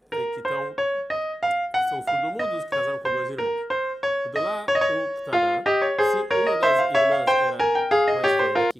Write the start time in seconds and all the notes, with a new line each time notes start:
0.12 A#4
0.45 C5
0.78 C#5
1.10 D#5
1.43 F5
1.74 F#5
2.07 F5
2.39 D#5
2.72 C#5
3.05 C5
3.38 A#4
3.70 C5
4.03 C#5
4.36 D#5
4.68 C#5
4.75 D#5
4.81 C#5
5.33 F4 F5
5.66 G4 D#5
5.82 C#5
5.98 G#4 C5
6.31 A#4 C#5
6.47 D#5
6.63 C5 E5
6.79 F5
6.94 C#5 E5
7.11 F5
7.27 C5 G5
7.59 A#4 G#5
7.75 G5
7.91 G#4 F5
8.08 D#5
8.24 G4 C#5
8.39 C5
8.55 F4 A#4